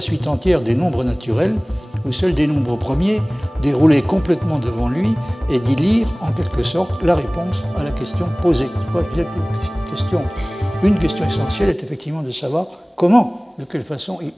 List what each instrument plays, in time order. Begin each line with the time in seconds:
Already playing: analog synth pad B2 B3 A4 D5 E5
0.08 analog synth bass A2
0.20 analog synth bass B2
0.32 analog synth bass F#2
0.45 analog synth bass B1
0.70 analog synth bass A2
0.82 analog synth bass B2
0.94 analog synth bass F#2
1.07 analog synth bass B1
1.32 analog synth bass A2
1.44 analog synth bass B2
1.56 analog synth bass F#2
1.69 analog synth bass B1
1.94 analog synth bass A2
2.06 analog synth bass B2
2.18 analog synth bass F#2
2.31 analog synth bass B1
2.56 analog synth bass A2
2.68 analog synth bass B2
2.80 analog synth bass F#2
2.93 analog synth bass B1
3.18 analog synth bass A2
3.30 analog synth bass B2
3.42 analog synth bass F#2
3.55 analog synth bass B1
3.80 analog synth bass A2
3.92 analog synth bass B2
4.04 analog synth bass F#2
4.17 analog synth bass B1
4.41 analog synth bass A2
4.54 analog synth bass B2
4.66 analog synth bass F#2
4.79 analog synth bass B1
5.04 analog synth bass A2
5.16 analog synth bass B2
5.28 analog synth bass F#2
5.41 analog synth bass B1
5.65 analog synth bass A2
5.78 analog synth bass B2
5.90 analog synth bass F#2
6.03 analog synth bass B1
6.27 analog synth bass A2
6.40 analog synth bass F#2
6.52 analog synth bass B1
6.65 analog synth bass B2
6.89 analog synth bass F#2
7.02 analog synth bass B1
7.14 analog synth bass E2, analog synth pad A2
7.23 analog synth bass A1, analog synth pad G4
7.51 analog synth bass G2, analog synth pad A3
7.64 analog synth bass A2
7.76 analog synth bass E2
7.89 analog synth bass A1
8.13 analog synth bass G2
8.26 analog synth bass A2
8.38 analog synth bass E2
8.51 analog synth bass A1
8.75 analog synth bass G2
8.88 analog synth bass A2
9.00 analog synth bass E2
9.12 analog synth bass A1
9.37 analog synth bass G2
9.50 analog synth bass A2
9.62 analog synth bass E2
9.74 analog synth bass A1
9.99 analog synth bass G2
10.12 analog synth bass A2
10.24 analog synth bass E2
10.36 analog synth bass A1
10.61 analog synth bass G2
10.74 analog synth bass A2
10.86 analog synth bass E2
10.99 analog synth bass A1
11.23 analog synth bass G2
11.36 analog synth bass A2
11.48 analog synth bass E2
11.61 analog synth bass A1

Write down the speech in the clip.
suite entière des nombres naturels, ou celle des nombres premiers, déroulés complètement devant lui, et d'y lire en quelque sorte la réponse à la question posée. Pourquoi je disais que question, une question essentielle est effectivement de savoir comment, de quelle façon,